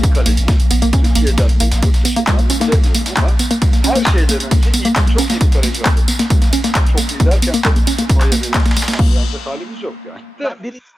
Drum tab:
CC |--------------------------------|--------------------------------|--------------------------------|--------------------------------|
RD |x---x---x---x---x---x---x-x-x---|x---x---x---x---x---x---x---x---|x---x---x---x---x---x---x-x-x---|x---x---x---x---x---x---x---x---|
HH |x-x-o-x-o-x-o-x-x-x-o-x-x-x-o-x-|x-x-o-x-x-x-o-x-x-x-o-x-x-x-o-x-|x-x-o-x-x-x-o-x-x-x-o-x-x-x-o-x-|x-x-o-x-x-x-o-x-x-x-o-x-x-x-o-x-|
TB |x-x-x-x-x-x-x-x-x-x-x-x-x---x-x-|x-x-x-x-x-x-x-x-x-x-x-x-x---x-x-|x-x-x-x-x-x-x-x-x-x-x-x-x---x-x-|x-x-x-x-x-x-x-x-x-x-x-x-x---x-x-|
CP |--------------------------------|--------x---------------x-------|--------x---------------x-------|--------x---------------x-------|
SD |--o-----o---------o-----o-----o-|--o-----o-----o---o---o-o-------|--o-----o---------o-----o-----o-|--o-----o-----o---o---o-o-------|
BD |o-------o-------o-------o-------|o-------o-------o-------o-------|o-------o-------o-------o-------|o-------o-------o-------o-------|

CC |--------------------------------|x-------------------------------|
RD |x---x---x---x---x---x---xxxxxxxx|--------------------------------|
HH |x-x-o-x-o-x-o-x-x-x-o-x-x-x-o-x-|--------------------------------|
TB |x-x-x-x-x-x-x-x-x-x-x-x-x-x-x-x-|--------------------------------|
CP |--------x---------x-----x-------|--------------------------------|
SD |--o-----o---------o-----oooooooo|--------------------------------|
BD |o-------o-------o-------o-------|o-------------------------------|